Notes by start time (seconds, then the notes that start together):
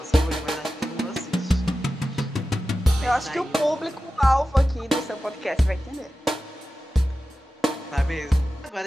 0.14 kick, snare
0.31 snare
0.48 snare
0.65 snare
0.82 high tom
0.99 high tom
1.16 high tom
1.33 mid tom
1.50 kick, mid tom
1.67 mid tom
1.84 mid tom
2.01 mid tom
2.18 mid tom
2.35 floor tom
2.52 floor tom
2.69 floor tom
2.86 kick, crash
3.21 closed hi-hat
3.54 snare, closed hi-hat
3.88 closed hi-hat
4.23 kick, closed hi-hat
4.57 kick, closed hi-hat
4.91 snare, closed hi-hat
5.24 closed hi-hat
5.59 kick, closed hi-hat
5.93 closed hi-hat
6.27 snare, closed hi-hat
6.61 closed hi-hat
6.96 kick, closed hi-hat
7.30 closed hi-hat
7.64 snare, closed hi-hat
7.97 kick, closed hi-hat
8.32 kick, closed hi-hat
8.66 closed hi-hat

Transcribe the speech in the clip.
as coisas, mas acho que todo mundo assiste. Eu acho tá que o público-alvo aqui do seu podcast vai entender. Vai mesmo. Agora